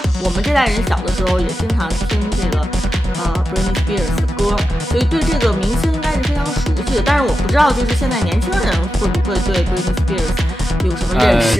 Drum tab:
CC |x---------------|----------------|----------------|----------------|
HH |xxoxxxoxxxoxxxox|xxoxxxoxxxoxxxox|xxoxxxoxxxoxxxox|xxoxxxoxxxoxxxox|
CP |----x-------x---|----x-------x---|----x-------x---|----x-----x-x---|
BD |o---o---o---o---|o---o---o---o---|o---o---o---o---|o---o---o---o---|

CC |----------------|----------------|----------------|
HH |xxoxxxoxxxoxxxox|xxoxxxoxxxoxxxox|xxoxxxoxxxoxxxox|
CP |----x-------x---|----x-------x---|----x-------x---|
BD |o---o---o---o---|o---o---o---o---|o---o---o---o---|